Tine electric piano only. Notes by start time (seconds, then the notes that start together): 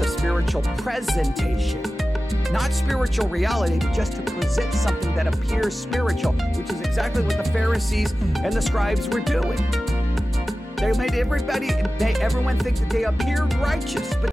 Already playing: A#3 C4 D4 F4 C5
1.36 D#4 G4
1.41 C5
3.49 A#3 C4 D4 F4
3.54 C5
5.91 A#3 C4 D#4 G4
5.96 C5
8.35 A#3 C4 D#4 G4 C5
8.64 A#3 C4 D4 F4
10.77 A#3 C4 D4 F4 C5
11.06 D#4 G4
11.11 B4
11.18 C5
13.18 A#3 C4 D4 F4
13.23 C5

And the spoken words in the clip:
of spiritual presentation. Not spiritual reality, but just to present something that appears spiritual, which is exactly what the Pharisees and the scribes were doing. They made everybody, made everyone think that they appeared righteous, but